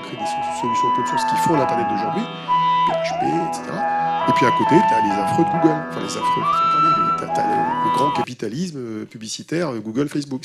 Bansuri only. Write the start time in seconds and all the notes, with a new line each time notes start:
0.20 G#5
0.63 B5
1.09 A5
1.54 G#5
2.48 B5
2.90 E5
3.13 G#5
3.78 G#5
4.20 B5
4.62 A5
5.09 G#5
6.21 B5
6.43 D6
6.53 E6
7.29 G#5
7.73 B5
8.15 G#5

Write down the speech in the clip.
créé des solutions open source qui font l'Internet d'aujourd'hui, PHP, etc. Et puis à côté, tu as les affreux de Google, enfin les affreux, façon de parler, mais tu as, le, grand capitalisme euh, publicitaire, euh, Google, Facebook.